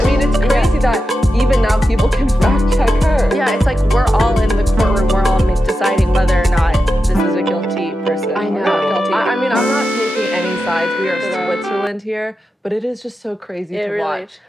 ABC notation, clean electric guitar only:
X:1
M:4/4
L:1/16
Q:"Swing 16ths" 1/4=101
K:Dmix
V:1 name="Clean electric guitar"
z2 d B c z A B z c z A z d c z | z2 B A B z G A B z G A B z G z | z2 d B c z A B z c z A z d c z | z2 B A G z B A G z G A B z G z |
z16 |]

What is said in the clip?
I mean, it's yeah. crazy that even now people can fact check her. Yeah, it's like we're all in the courtroom. We're all deciding whether or not this is a guilty person I know. or not guilty. I, I mean, I'm not taking any sides. We are Ditto. Switzerland here, but it is just so crazy it to really, watch.